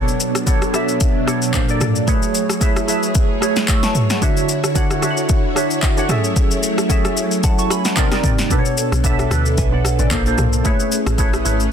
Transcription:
Already playing: B2 F#3 B3 D4 A4 C#5
0.08 shaker
0.20 shaker
0.35 cross-stick, shaker
0.46 B2 B3 D4 A4 C#5, kick, shaker
0.62 cross-stick, shaker
0.73 B2 B3 D4 A4 E5, cross-stick, shaker
0.89 shaker
1.01 kick, shaker
1.26 B2 B3 D4 A4 C#5, cross-stick, shaker
1.42 shaker
1.53 A#2 A#3 D4 A4 C5, kick, clap, shaker
1.68 A#2 A#3 D4 A4 D5, shaker
1.81 cross-stick, mid tom, shaker
1.96 shaker
2.07 A3 E4 G#4 B4 C#5, kick, shaker
2.23 shaker
2.35 shaker
2.50 cross-stick, shaker
2.60 A3 E4 G#4 B4 E5, kick, shaker
2.76 cross-stick, shaker
2.87 A3 E4 G#4 B4 E5, shaker
3.03 shaker
3.15 kick, shaker
3.41 A3 E4 G#4 B4 C#5, cross-stick, shaker
3.56 snare, shaker
3.68 C#6 E6, kick, clap, shaker
3.83 A5 C#6, snare, shaker
3.95 mid tom, shaker
4.10 F#5 A5, snare, shaker
4.21 D3 D4 E4 F#4 C#5 E5, kick, shaker
4.37 shaker
4.49 shaker
4.64 cross-stick, shaker
4.75 D3 D4 F#4 C#5 F#5, kick, shaker
4.91 cross-stick, shaker
5.01 D3 D4 F#4 C#5 E5, cross-stick, shaker
5.10 F#5
5.17 shaker
5.29 kick, shaker
5.55 D3 D4 F#4 C#5 E5, cross-stick, shaker
5.70 shaker
5.83 kick, clap, shaker
5.97 D3 D4 F#4 C#5 F#5, shaker
6.09 F#3 A3 C#4 G#4 A4 E5, cross-stick, mid tom, shaker
6.24 shaker
6.36 kick, shaker
6.51 shaker
6.63 shaker
6.78 cross-stick, shaker
6.89 F#3 C#4 G#4 A4 E5, kick, shaker
7.05 cross-stick, shaker
7.17 shaker
7.31 shaker
7.43 F#5 A5, kick, shaker
7.59 A5 C#6, shaker
7.70 G#5 B5, cross-stick, shaker
7.85 F#5 A5, snare, shaker
7.96 C3 G3 A#3 C4 D#4 A#4 D5, kick, clap, shaker
8.11 C3 C4 D#4 A#4 D5, cross-stick, snare, shaker
8.24 kick, mid tom, shaker
8.38 snare, shaker
8.50 B2 B3 D4 A4 B4, kick, shaker
8.59 C#5
8.65 shaker
8.77 shaker
8.92 B1, cross-stick, shaker
9.03 B2 B3 D4 A4 E5, kick, shaker
9.19 cross-stick, shaker
9.30 D2 B2 B3 D4 A4 B4, cross-stick, shaker
9.46 shaker
9.58 B1 E5 G#5, kick, shaker
9.72 B1 D5 F#5
9.85 cross-stick, shaker
9.99 A1 B4 D5, shaker
10.10 A#1 A#2 A#3 D4 A4 C5, kick, clap, shaker
10.25 A#2 A#3 D4 A4 C5, shaker
10.38 B1, cross-stick, mid tom, shaker
10.53 shaker
10.64 A3 C#4 E4 G#4 B4 C#5, kick, shaker
10.80 shaker
10.92 shaker
11.06 A1, cross-stick, shaker
11.18 A3 E4 G#4 B4 C#5, kick, shaker
11.33 cross-stick, shaker
11.44 G#1 A3 E4 G#4 B4 C#5, shaker
11.60 shaker

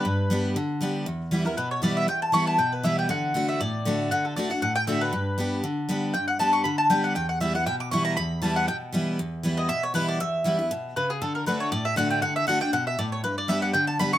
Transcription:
Already playing: B4
0.05 G2
0.30 G3 B3 D4 G4
0.56 D3
0.81 G3 B3 D4 G4
1.06 E2
1.31 E3 G3 B3 E4
1.45 B3 E4 A#4
1.57 B2 B4
1.71 C#5
1.82 E3 G3 B3 E4 D5
1.97 E5
2.08 E2 G5
2.22 A5
2.32 E3 G3 B3 E4 C#6
2.47 A5
2.58 B2 G5
2.72 B4
2.83 E3 G3 B3 E4 E5
2.99 G5
3.09 D3 F#5
3.34 D3 A3 D4 F#4
3.49 E5
3.60 A2 D5
3.85 D3 A3 D4 F#4
4.11 D3 F#5
4.25 A4
4.36 D3 A3 D4 F#4 D5
4.50 D4 F#4 F#5
4.62 A2 F#5
4.75 G5
4.87 D3 A3 D4 F#4 E5
5.01 B4
5.13 G2
5.38 G3 B3 D4 G4
5.64 D3
5.89 G3 B3 D4 G4
6.14 G2 G5
6.28 F#5
6.39 G3 B3 D4 G4 A5
6.53 C#6
6.64 D3 B5
6.78 A5
6.90 G3 B3 D4 G4 G5
7.04 F#5
7.15 E2 G5
7.29 F#5
7.40 E3 G3 B3 E4 E5
7.55 B3 E4 F#5
7.66 B2 G5
7.80 D6
7.91 E3 G3 B3 E4 C#6
8.05 A#5
8.17 E2 B5
8.42 E3 G3 B3 E4 A5
8.56 F#5
8.68 B2 G5
8.92 E3 G3 B3 E4
9.19 E2
9.43 E3 G3 B3 E4
9.57 D#5
9.69 B2 E5
9.83 C#5
9.94 E3 G3 B3 E4 B4
10.08 D5
10.20 E2 E5
10.44 E3 G3 B3 E4
10.59 B3 E4
10.71 B2
10.96 C#3 B4
11.10 G#4
11.22 D3 A4
11.35 A#4
11.46 D3 A3 D4 F#4 B4
11.60 C#5
11.72 A2 D5
11.85 E5
11.96 D3 A3 D4 F#4 F#5
12.10 G5
12.22 D3 F#5
12.36 E5
12.47 D3 A3 D4 F#4 F#5
12.60 D4 F#4 G5
12.73 B2 F#5
12.87 E5
12.99 A2 D5
13.12 C#5
13.24 G2 B4
13.38 D5
13.48 G3 B3 D4 G4 E5
13.62 F#5
13.73 D3 G5
13.87 A5
13.99 G3 B3 D4 G4 B5
14.13 G4 C#6

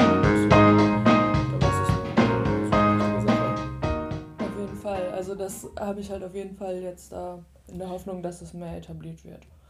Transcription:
Already playing: F#2 D#3 D#4 F#4 A#4 D#5
0.22 G1 G#2, kick, closed hi-hat
0.50 G#1 G#2 D#4 G#4 C5 D#5, kick, closed hi-hat
0.65 snare
0.78 D#4 G#4 C5 D#5, closed hi-hat
0.92 A#1
1.05 D#4 G#4 C5 D#5, snare, closed hi-hat
1.20 snare
1.34 C2, kick, closed hi-hat
1.61 F#1 C#4 F#4 A#4 C#5, kick, closed hi-hat
1.89 F#1, kick, closed hi-hat
2.03 snare
2.17 A#1 F#2 C#4 F#4 A#4 C5 F#5, snare, closed hi-hat
2.44 G1 G#2, kick, closed hi-hat
2.72 G#1 G#2 D#4 G#4 C5 D#5, kick, closed hi-hat
2.87 snare
2.99 D#4 G#4 C5 D#5, closed hi-hat
3.15 A#1
3.28 D#4 G#4 C5 D#5, snare, closed hi-hat
3.42 snare
3.56 C2, closed hi-hat
3.82 D#2 D#3 D#4 F#4 A#4 D#5, kick, closed hi-hat
4.11 D#2, kick, closed hi-hat
4.38 A#1 F#2 D#4 F#4 A#4 C5, snare, closed hi-hat
4.67 G1 G#2, kick, closed hi-hat
4.95 G#1 G#2 D#4 G#4 C5 D#5, kick, closed hi-hat
5.22 F#5, kick, closed hi-hat
5.36 A#1 G#5
5.50 C6, snare, closed hi-hat
5.64 A#5
5.78 C2, kick, closed hi-hat
5.91 G#5
6.03 F#2 C#4 F#4 A#4 C#5, kick, closed hi-hat
6.20 A#3 F#4
6.33 F#2 G#3 F4, kick, closed hi-hat
6.48 snare
6.59 F#2 F#3 C#4 D#4 F#4 A#4 C#5, snare
6.75 F#1 F3 C#4, snare
6.88 E1 G#2, snare
7.05 F1, snare

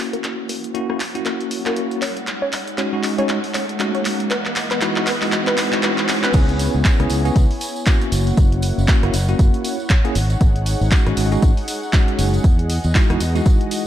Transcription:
Already playing: A#3 C#4 E4 F#4, riser
0.00 A#3 E4 C#5 F#5
0.13 A#4, closed hi-hat
0.24 clap, closed hi-hat
0.49 A#4, open hi-hat
0.64 closed hi-hat
0.74 A#3 C#4 E4 F#4, closed hi-hat
0.89 A#3 C#4 E4 F#4 A#4, cross-stick
1.00 clap, open hi-hat
1.15 A#3 C#4 E4 F#4, closed hi-hat
1.25 A#4, clap, closed hi-hat
1.41 closed hi-hat
1.51 open hi-hat
1.66 A#3 C#4 E4 F#4 A#4, clap, closed hi-hat
1.76 closed hi-hat
1.91 closed hi-hat
2.02 G#3 D#4 C#5, clap, open hi-hat
2.17 closed hi-hat
2.27 clap, closed hi-hat
2.42 C#5
2.53 clap, open hi-hat
2.68 closed hi-hat
2.78 G#3 C#4 D#4 F#4 C#5, clap, closed hi-hat
2.93 G#3 C#4 D#4 F#4
3.03 clap, open hi-hat
3.18 G#3 C#4 D#4 F#4 C#5, closed hi-hat
3.29 clap, closed hi-hat
3.44 open hi-hat
3.54 C#5, clap, open hi-hat
3.69 closed hi-hat
3.80 G#3 C#4 D#4 F#4, clap, closed hi-hat
3.95 C#5, closed hi-hat
4.05 clap, open hi-hat
4.20 closed hi-hat
4.31 E3 B4 D#5, clap, closed hi-hat
4.46 clap
4.56 clap, open hi-hat
4.71 B4, clap, closed hi-hat
4.81 G#3 D#4 E4 F#4, clap, closed hi-hat
4.96 G#3 D#4 E4 F#4, clap
5.07 B4, clap, open hi-hat
5.22 G#3 D#4 E4 F#4, clap, open hi-hat
5.32 clap, closed hi-hat
5.47 B4, clap, closed hi-hat
5.58 clap, open hi-hat
5.72 G#3 D#4 E4 F#4, clap, closed hi-hat
5.83 B4, clap, closed hi-hat
5.98 clap, closed hi-hat
6.09 clap, open hi-hat
6.23 B4, clap, closed hi-hat
6.33 C#2 B3 C#4 E4 G#4 C#5 G#5, kick, closed hi-hat, crash, tambourine
6.49 closed hi-hat
6.59 open hi-hat, tambourine
6.74 C#2, tambourine
6.85 B3 C#4 E4 G#4, kick, clap, closed hi-hat, tambourine
6.99 C#2 B3 C#4 E4 G#4, cross-stick, closed hi-hat
7.10 C#2, open hi-hat, tambourine
7.25 B3 C#4 E4 G#4, closed hi-hat, tambourine
7.36 C#2, kick, closed hi-hat, tambourine
7.51 open hi-hat
7.61 open hi-hat, tambourine
7.76 tambourine
7.86 A#3 C#4 E4 F#4, kick, clap, closed hi-hat, tambourine
8.01 closed hi-hat
8.12 F#1 A#3 E4 C#5 F#5, open hi-hat, tambourine
8.27 closed hi-hat, tambourine
8.37 F#1, kick, closed hi-hat, tambourine
8.52 closed hi-hat
8.62 open hi-hat, tambourine
8.78 F#1, tambourine
8.88 A#3 C#4 E4 F#4, kick, clap, closed hi-hat, tambourine
9.03 F#1 A#3 C#4 E4 F#4, cross-stick, closed hi-hat
9.13 F#1, open hi-hat, tambourine
9.28 A#3 C#4 E4 F#4, closed hi-hat, tambourine
9.39 F#1, kick, closed hi-hat, tambourine
9.54 closed hi-hat
9.64 open hi-hat, tambourine
9.80 tambourine
9.89 kick, clap, closed hi-hat, tambourine
10.05 A#3 C#4 E4 G#4, closed hi-hat
10.15 G#1 D#4 G#4, open hi-hat, tambourine
10.30 closed hi-hat, tambourine
10.41 G#1, kick, closed hi-hat, tambourine
10.56 closed hi-hat
10.66 open hi-hat, tambourine
10.81 G#1, tambourine
10.91 G#3 C#4 D#4 F#4, kick, clap, closed hi-hat, tambourine
11.06 G#1 G#3 C#4 D#4 F#4, cross-stick, closed hi-hat
11.17 G#1, open hi-hat, tambourine
11.32 G#3 C#4 D#4 F#4, closed hi-hat, tambourine
11.42 G#1, kick, closed hi-hat, tambourine
11.57 open hi-hat
11.68 open hi-hat, tambourine
11.83 tambourine
11.93 G#3 C#4 D#4 F#4, kick, clap, closed hi-hat, tambourine
12.08 closed hi-hat
12.19 F#1, open hi-hat, tambourine
12.34 closed hi-hat, tambourine
12.44 E2 E3 D#5, kick, closed hi-hat, tambourine
12.59 closed hi-hat
12.70 open hi-hat, tambourine
12.84 E2, closed hi-hat, tambourine
12.95 G#3 D#4 E4 F#4, kick, clap, closed hi-hat, tambourine
13.10 E2 G#3 D#4 E4 F#4, cross-stick, closed hi-hat
13.20 E2, open hi-hat, tambourine
13.35 G#3 D#4 E4 F#4, closed hi-hat, tambourine
13.46 kick, closed hi-hat, tambourine
13.61 closed hi-hat
13.71 open hi-hat, tambourine

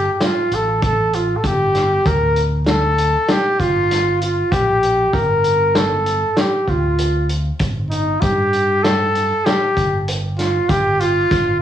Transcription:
Already playing: G4
0.13 G4
0.20 F4, snare, closed hi-hat
0.51 A1 A4, closed hi-hat
0.82 A4, kick, closed hi-hat
1.13 F4, closed hi-hat
1.36 A4
1.43 G1 G4, kick, closed hi-hat
1.74 snare, closed hi-hat
2.05 D2 A#4, kick, closed hi-hat
2.36 closed hi-hat
2.66 A4, snare, closed hi-hat
2.98 closed hi-hat
3.29 G4, snare, closed hi-hat
3.60 G1 F4, kick, closed hi-hat
3.91 snare, closed hi-hat
4.21 F4, closed hi-hat
4.52 A#1 G4, kick, closed hi-hat
4.83 closed hi-hat
5.13 G1 A#4, kick, closed hi-hat
5.44 closed hi-hat
5.75 A4, snare, closed hi-hat
6.06 closed hi-hat
6.37 G4, snare, closed hi-hat
6.68 D2 F4, kick, closed hi-hat
6.98 closed hi-hat
7.29 closed hi-hat
7.59 G1, kick, closed hi-hat
7.90 D#4, closed hi-hat
8.21 G2 G4, kick, closed hi-hat
8.53 closed hi-hat
8.83 A4, snare, closed hi-hat
9.15 closed hi-hat
9.45 G4, snare, closed hi-hat
9.77 G1, kick, closed hi-hat
10.08 closed hi-hat
10.38 F4, snare, closed hi-hat
10.69 G1 G4, kick, closed hi-hat
11.00 F4, closed hi-hat
11.31 G1, kick, snare, closed hi-hat

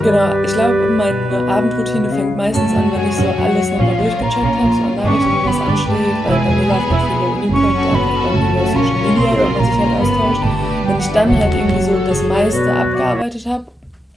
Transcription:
Already playing: G2 D4 G4
0.00 G3 G4 B4 D5
1.09 B2
1.13 D#4
1.18 F#4
1.22 B4
1.26 B3 F#4 D#5
1.93 C#3
1.98 C#4
2.02 F4
2.07 B4
2.11 C#4 G#4 F5
2.53 F#2 A3 C#4 F#4 C#5 A5, triangle
2.74 F#2 F#3 F#4
2.95 F#2 G#3 A3 C#5 G#5
3.17 F#2 C#4 F#4
3.37 F#2 F#3 C#5 F#5
3.59 C#4
3.78 A#1 A#2 F3 C#4 F4 F5
4.00 A#1 F3 F4
4.21 A#1 A#3 C#5 A#5
4.42 A#1 C#4 F4
4.63 A#1 F3 C#5
4.85 C#4
5.04 G1 G2 C#4 D4 G4 B4 C#6
5.25 G1 G3 G4
5.46 G1 B3 B4 B5
5.66 G1 D4 G4
5.87 G1 G3 A3 B4 A5
6.09 D4
6.28 E1 E2 G#3 E4 G#4 G#5
6.49 E1 G#3 G#4
6.69 E1 B3 B4 B5
6.90 E1 E4 G#4
7.11 E1 G#3 B4
7.32 E4
7.52 F#1 F#2 C#4 C#6
7.72 C#4 F#4 A4
7.92 F#1 B3 A4 B5
8.13 C#4 F#4 A4
8.34 F#1 A3 A4 A5
8.54 C#3 C#4 F#4 A4
8.75 A#1 A#2 C#4 F4 A#4 C#6
8.95 C#4 F4 A#4
9.17 A#1 C4 A#4 C6
9.36 C#4 F4 A#4
9.58 A#1 A#3 A#4 A#5
9.79 C#4 F4 A#4
9.99 G1 G2 B3 B5
10.20 D4 G4 B4
10.41 G1 A3 B4 A5
10.61 D4 G4 B4
10.84 G1 G3 B4 G5
10.97 F#3 F#5
11.04 D4 G4 B4
11.11 E3 E5
11.26 F#1 F#2 F#3 F#4 A4 C#5 F#5
11.46 A3 F#4 A4 C#5
11.68 F#1 C#5
11.89 F#4 A4 C#5
12.10 F#1 G#4 C#5
12.31 F#4 A4 C#5
12.52 B2 B3 F#4 B4 D5
12.73 F#3
12.94 F#4 D5 F#5
13.14 E4 B4 C#5

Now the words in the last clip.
Genau, ich glaube, meine Abendroutine fängt meistens an, wenn ich so alles nochmal durchgecheckt habe, so an Nachrichten, was ansteht, weil bei mir laufen auch viele Uni-Projekte einfach dann über Social Media, ja. wo man sich halt austauscht. Wenn ich dann halt irgendwie so das meiste abgearbeitet habe,